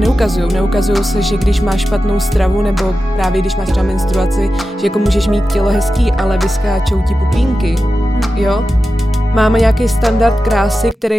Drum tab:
HH |x-----x-----x-----x-x-x-x-----x-----x-----x-----|x-----x-----x-----x-----x-----x-----x-----x-----|x-----x-----x-----x-x-x-x-----x-----x-----x-----|
CP |------------x-----------------------x-----------|------------x-----------------------x-----------|------------x-----------------------x-----------|
SD |------------------------------------------------|---------------------------------r--------------|------------------------------------------------|
BD |o-----------------o-----------o-----------------|o-----------------o-----------o-----------o-----|o-----------------o-----------o-----------------|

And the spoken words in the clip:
neukazují. Neukazují se, že když máš špatnou stravu nebo právě když máš třeba menstruaci, že jako můžeš mít tělo hezký, ale vyskáčou ti pupínky. Hmm. Jo? Máme nějaký standard krásy, který